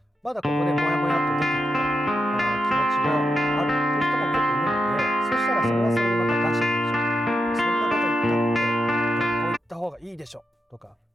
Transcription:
0, 0, Header, 1, 2, 480
1, 0, Start_track
1, 0, Tempo, 649351
1, 333, Time_signature, 4, 2, 24, 8
1, 7079, End_track
2, 0, Start_track
2, 0, Title_t, "Clean electric guitar"
2, 0, Program_c, 0, 27
2, 331, Note_on_c, 0, 50, 43
2, 577, Note_on_c, 0, 65, 41
2, 812, Note_on_c, 0, 60, 36
2, 1045, Note_off_c, 0, 65, 0
2, 1048, Note_on_c, 0, 65, 42
2, 1281, Note_off_c, 0, 60, 0
2, 1290, Note_on_c, 0, 60, 38
2, 1532, Note_off_c, 0, 50, 0
2, 1534, Note_on_c, 0, 56, 36
2, 1766, Note_off_c, 0, 65, 0
2, 1769, Note_on_c, 0, 65, 42
2, 1996, Note_off_c, 0, 60, 0
2, 2005, Note_on_c, 0, 60, 42
2, 2251, Note_on_c, 0, 50, 44
2, 2484, Note_off_c, 0, 65, 0
2, 2487, Note_on_c, 0, 65, 42
2, 2719, Note_off_c, 0, 60, 0
2, 2728, Note_on_c, 0, 60, 40
2, 2733, Note_off_c, 0, 56, 0
2, 2964, Note_off_c, 0, 65, 0
2, 2967, Note_on_c, 0, 65, 43
2, 3199, Note_off_c, 0, 60, 0
2, 3208, Note_on_c, 0, 60, 47
2, 3449, Note_on_c, 0, 56, 40
2, 3451, Note_off_c, 0, 50, 0
2, 3684, Note_off_c, 0, 65, 0
2, 3687, Note_on_c, 0, 65, 46
2, 3922, Note_off_c, 0, 60, 0
2, 3931, Note_on_c, 0, 60, 41
2, 4168, Note_on_c, 0, 46, 43
2, 4170, Note_off_c, 0, 56, 0
2, 4172, Note_off_c, 0, 60, 0
2, 4408, Note_off_c, 0, 65, 0
2, 4411, Note_on_c, 0, 65, 42
2, 4648, Note_on_c, 0, 62, 39
2, 4887, Note_off_c, 0, 65, 0
2, 4890, Note_on_c, 0, 65, 38
2, 5127, Note_off_c, 0, 62, 0
2, 5130, Note_on_c, 0, 62, 44
2, 5370, Note_off_c, 0, 46, 0
2, 5374, Note_on_c, 0, 58, 37
2, 5607, Note_off_c, 0, 65, 0
2, 5610, Note_on_c, 0, 65, 52
2, 5840, Note_off_c, 0, 62, 0
2, 5849, Note_on_c, 0, 62, 39
2, 6088, Note_on_c, 0, 46, 42
2, 6317, Note_off_c, 0, 65, 0
2, 6326, Note_on_c, 0, 65, 49
2, 6560, Note_off_c, 0, 62, 0
2, 6569, Note_on_c, 0, 62, 40
2, 6573, Note_off_c, 0, 58, 0
2, 6797, Note_off_c, 0, 65, 0
2, 6806, Note_on_c, 0, 65, 43
2, 7043, Note_off_c, 0, 62, 0
2, 7052, Note_on_c, 0, 62, 39
2, 7079, Note_off_c, 0, 46, 0
2, 7079, Note_off_c, 0, 62, 0
2, 7079, Note_off_c, 0, 65, 0
2, 7079, End_track
0, 0, End_of_file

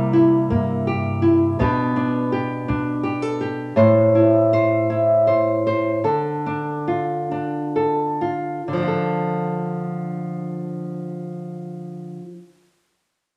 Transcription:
0, 0, Header, 1, 3, 480
1, 0, Start_track
1, 0, Key_signature, -1, "minor"
1, 0, Tempo, 726392
1, 1061, Time_signature, 6, 3, 24, 8
1, 2983, Tempo, 763359
1, 3943, Tempo, 816327
1, 4423, Tempo, 867052
1, 4903, Tempo, 934579
1, 5383, Tempo, 974026
1, 7702, End_track
2, 0, Start_track
2, 0, Title_t, "Nylon-string guitar"
2, 0, Program_c, 0, 24
2, 0, Note_on_c, 0, 48, 57
2, 0, Note_on_c, 0, 55, 54
2, 0, Note_on_c, 0, 58, 50
2, 0, Note_on_c, 0, 64, 54
2, 0, Note_on_c, 0, 70, 59
2, 85, Note_off_c, 0, 64, 0
2, 88, Note_on_c, 0, 64, 58
2, 325, Note_off_c, 0, 58, 0
2, 333, Note_on_c, 0, 58, 52
2, 573, Note_off_c, 0, 70, 0
2, 575, Note_on_c, 0, 67, 49
2, 803, Note_off_c, 0, 64, 0
2, 806, Note_on_c, 0, 64, 53
2, 1034, Note_off_c, 0, 55, 0
2, 1051, Note_on_c, 0, 47, 59
2, 1055, Note_off_c, 0, 67, 0
2, 1055, Note_on_c, 0, 59, 54
2, 1056, Note_off_c, 0, 58, 0
2, 1059, Note_off_c, 0, 48, 0
2, 1061, Note_off_c, 0, 64, 0
2, 1062, Note_on_c, 0, 62, 49
2, 1063, Note_on_c, 0, 67, 52
2, 1068, Note_on_c, 0, 71, 55
2, 1288, Note_off_c, 0, 62, 0
2, 1296, Note_on_c, 0, 62, 52
2, 1527, Note_off_c, 0, 67, 0
2, 1535, Note_on_c, 0, 67, 57
2, 1765, Note_off_c, 0, 62, 0
2, 1773, Note_on_c, 0, 62, 49
2, 1997, Note_off_c, 0, 67, 0
2, 2002, Note_off_c, 0, 71, 0
2, 2005, Note_on_c, 0, 67, 47
2, 2129, Note_off_c, 0, 67, 0
2, 2129, Note_on_c, 0, 69, 36
2, 2251, Note_on_c, 0, 67, 48
2, 2466, Note_off_c, 0, 47, 0
2, 2467, Note_off_c, 0, 62, 0
2, 2467, Note_off_c, 0, 67, 0
2, 2468, Note_off_c, 0, 59, 0
2, 2485, Note_on_c, 0, 45, 60
2, 2489, Note_off_c, 0, 69, 0
2, 2491, Note_on_c, 0, 72, 59
2, 2742, Note_on_c, 0, 64, 48
2, 2980, Note_off_c, 0, 72, 0
2, 2994, Note_on_c, 0, 72, 63
2, 3219, Note_off_c, 0, 64, 0
2, 3225, Note_on_c, 0, 64, 48
2, 3452, Note_off_c, 0, 72, 0
2, 3459, Note_on_c, 0, 72, 51
2, 3699, Note_off_c, 0, 72, 0
2, 3708, Note_on_c, 0, 72, 58
2, 3907, Note_off_c, 0, 45, 0
2, 3918, Note_off_c, 0, 64, 0
2, 3920, Note_off_c, 0, 72, 0
2, 3942, Note_on_c, 0, 50, 54
2, 3944, Note_on_c, 0, 69, 51
2, 4191, Note_on_c, 0, 62, 46
2, 4434, Note_on_c, 0, 65, 53
2, 4665, Note_off_c, 0, 62, 0
2, 4676, Note_on_c, 0, 62, 45
2, 4904, Note_off_c, 0, 69, 0
2, 4920, Note_on_c, 0, 69, 43
2, 5144, Note_off_c, 0, 65, 0
2, 5153, Note_on_c, 0, 65, 48
2, 5354, Note_off_c, 0, 50, 0
2, 5362, Note_off_c, 0, 62, 0
2, 5362, Note_off_c, 0, 65, 0
2, 5363, Note_off_c, 0, 69, 0
2, 5393, Note_on_c, 0, 50, 46
2, 5418, Note_on_c, 0, 53, 52
2, 5441, Note_on_c, 0, 62, 45
2, 5467, Note_on_c, 0, 65, 42
2, 5490, Note_on_c, 0, 69, 41
2, 7117, Note_off_c, 0, 50, 0
2, 7143, Note_off_c, 0, 53, 0
2, 7165, Note_off_c, 0, 62, 0
2, 7191, Note_off_c, 0, 65, 0
2, 7215, Note_off_c, 0, 69, 0
2, 7702, End_track
3, 0, Start_track
3, 0, Title_t, "Upright bass"
3, 0, Program_c, 1, 32
3, 0, Note_on_c, 1, 48, 79
3, 311, Note_off_c, 1, 48, 0
3, 333, Note_on_c, 1, 43, 74
3, 1030, Note_off_c, 1, 43, 0
3, 1059, Note_on_c, 1, 47, 82
3, 1753, Note_off_c, 1, 47, 0
3, 1778, Note_on_c, 1, 47, 76
3, 2472, Note_off_c, 1, 47, 0
3, 7702, End_track
0, 0, End_of_file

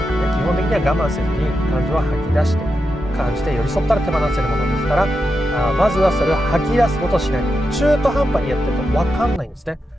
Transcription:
0, 0, Header, 1, 4, 480
1, 0, Start_track
1, 0, Tempo, 731707
1, 62, Time_signature, 4, 2, 24, 8
1, 6141, End_track
2, 0, Start_track
2, 0, Title_t, "Tenor saxophone"
2, 0, Program_c, 0, 66
2, 0, Note_on_c, 0, 69, 100
2, 61, Note_on_c, 0, 66, 92
2, 71, Note_off_c, 0, 69, 0
2, 542, Note_off_c, 0, 66, 0
2, 2704, Note_on_c, 0, 69, 93
2, 3182, Note_on_c, 0, 71, 102
2, 3191, Note_off_c, 0, 69, 0
2, 3663, Note_on_c, 0, 73, 103
2, 3673, Note_off_c, 0, 71, 0
2, 3903, Note_on_c, 0, 74, 116
2, 3913, Note_off_c, 0, 73, 0
2, 4383, Note_off_c, 0, 74, 0
2, 6141, End_track
3, 0, Start_track
3, 0, Title_t, "Analog synth pad"
3, 0, Program_c, 1, 89
3, 0, Note_on_c, 1, 50, 84
3, 0, Note_on_c, 1, 54, 75
3, 0, Note_on_c, 1, 57, 78
3, 0, Note_on_c, 1, 64, 92
3, 1957, Note_off_c, 1, 54, 0
3, 1957, Note_off_c, 1, 57, 0
3, 1957, Note_off_c, 1, 64, 0
3, 1982, Note_on_c, 1, 59, 77
3, 1982, Note_on_c, 1, 67, 93
3, 1984, Note_on_c, 1, 57, 77
3, 5796, Note_off_c, 1, 67, 0
3, 5825, Note_on_c, 1, 66, 92
3, 6141, Note_off_c, 1, 50, 0
3, 6141, Note_off_c, 1, 57, 0
3, 6141, Note_off_c, 1, 59, 0
3, 6141, Note_off_c, 1, 66, 0
3, 6141, End_track
4, 0, Start_track
4, 0, Title_t, "Analog synth bass"
4, 0, Program_c, 2, 38
4, 61, Note_on_c, 2, 33, 102
4, 248, Note_off_c, 2, 33, 0
4, 302, Note_on_c, 2, 33, 83
4, 489, Note_off_c, 2, 33, 0
4, 541, Note_on_c, 2, 33, 81
4, 728, Note_off_c, 2, 33, 0
4, 781, Note_on_c, 2, 33, 79
4, 875, Note_off_c, 2, 33, 0
4, 902, Note_on_c, 2, 33, 100
4, 996, Note_off_c, 2, 33, 0
4, 1021, Note_on_c, 2, 33, 94
4, 1208, Note_off_c, 2, 33, 0
4, 1261, Note_on_c, 2, 33, 85
4, 1448, Note_off_c, 2, 33, 0
4, 1501, Note_on_c, 2, 40, 84
4, 1688, Note_off_c, 2, 40, 0
4, 1742, Note_on_c, 2, 33, 87
4, 1928, Note_off_c, 2, 33, 0
4, 1980, Note_on_c, 2, 31, 100
4, 2168, Note_off_c, 2, 31, 0
4, 2221, Note_on_c, 2, 31, 83
4, 2408, Note_off_c, 2, 31, 0
4, 2462, Note_on_c, 2, 31, 83
4, 2649, Note_off_c, 2, 31, 0
4, 2703, Note_on_c, 2, 31, 83
4, 2796, Note_off_c, 2, 31, 0
4, 2821, Note_on_c, 2, 31, 101
4, 2915, Note_off_c, 2, 31, 0
4, 2941, Note_on_c, 2, 31, 94
4, 3128, Note_off_c, 2, 31, 0
4, 3182, Note_on_c, 2, 31, 83
4, 3369, Note_off_c, 2, 31, 0
4, 3422, Note_on_c, 2, 31, 97
4, 3608, Note_off_c, 2, 31, 0
4, 3663, Note_on_c, 2, 31, 89
4, 3849, Note_off_c, 2, 31, 0
4, 3902, Note_on_c, 2, 31, 102
4, 4089, Note_off_c, 2, 31, 0
4, 4142, Note_on_c, 2, 31, 82
4, 4329, Note_off_c, 2, 31, 0
4, 4383, Note_on_c, 2, 31, 81
4, 4569, Note_off_c, 2, 31, 0
4, 4622, Note_on_c, 2, 31, 81
4, 4715, Note_off_c, 2, 31, 0
4, 4742, Note_on_c, 2, 31, 98
4, 4835, Note_off_c, 2, 31, 0
4, 4863, Note_on_c, 2, 31, 92
4, 5049, Note_off_c, 2, 31, 0
4, 5101, Note_on_c, 2, 31, 86
4, 5288, Note_off_c, 2, 31, 0
4, 5342, Note_on_c, 2, 31, 95
4, 5528, Note_off_c, 2, 31, 0
4, 5583, Note_on_c, 2, 31, 89
4, 5769, Note_off_c, 2, 31, 0
4, 5823, Note_on_c, 2, 35, 101
4, 6009, Note_off_c, 2, 35, 0
4, 6062, Note_on_c, 2, 35, 83
4, 6141, Note_off_c, 2, 35, 0
4, 6141, End_track
0, 0, End_of_file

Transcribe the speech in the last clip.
ね、基本的には我慢せずに感情は吐き出して感じて寄り添ったら手放せるものですからあまずはそれを吐き出すことをしないと中途半端にやってると分かんないんですね